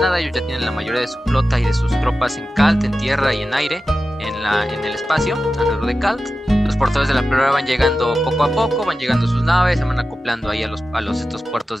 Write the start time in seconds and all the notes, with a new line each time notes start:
Already playing: D#2 D#3
0.34 B4
0.60 C#4 D#4 F#4 C#5
0.87 F5
0.96 D#5
1.26 A#1 A#3 C#5
1.64 A#4
1.90 C#4 D#4 F#4
2.28 G#4
2.57 G#1 G#3 C5
2.93 C#5
3.21 F#4 G#4 C5 D#5
3.57 F5
3.87 D#2 D#3 D#5
4.24 C5
4.51 F#4 G#4 C5
4.61 G#4
4.69 G#4
4.76 G#4
4.82 G#4
4.92 G#4
4.97 G#4
5.04 G#4
5.17 C#2 C#3 A#4
5.27 A#4
5.35 A#4
5.44 A#4
5.53 A#4
5.59 A#4
5.65 A#4
5.70 A#4
5.82 B3 C#4 F#4
6.18 G#4
6.48 G#1 G#3 F#4
6.86 F4
7.13 B3 C#4 F#4
7.17 G#4
7.52 F#4
7.78 D#2 D#3 A#4
8.15 B4
8.24 B4
8.31 B4
8.38 B4
8.42 C#4 D#4 F#4 B4
8.53 B4
8.60 B4
8.71 B4
8.82 C#5
9.08 A#1 A#3
9.13 D#5
9.75 C#4 D#4 F#4
10.42 D#2 D#3
11.08 B3 D#4 A#4
11.45 B4